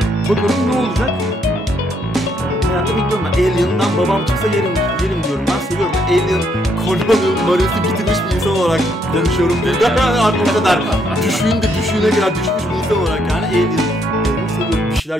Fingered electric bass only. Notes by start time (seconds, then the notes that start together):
0.01 A1
0.37 F#2
0.71 C#2
0.96 A2
1.08 F#2
1.43 A1
1.68 F#1
2.02 A1
2.39 E1
2.62 E1
2.98 C#2
3.21 F#2
3.34 B1
3.69 G#2
4.05 D#2
4.28 B2
4.40 G#2
4.76 B1
5.00 A1
5.35 C#2
5.70 G#1
5.94 G#1
6.30 E2
6.54 A2
6.65 A1
7.01 F#2
7.38 C#2
7.60 A2
7.73 F#2
8.07 A1
8.31 F#1
8.68 A1
9.03 E1
9.26 E1
9.64 C#2
9.87 E2
9.98 A1
10.35 F#2
10.70 C#2
10.92 A2
11.04 F#2
11.40 A1
11.63 F#1
11.99 F#2
12.35 B1
12.59 E1
12.94 F#1
13.18 E2
13.30 A1
13.53 A1
13.76 A1
14.13 A1
14.37 A1
14.72 A2
14.96 E1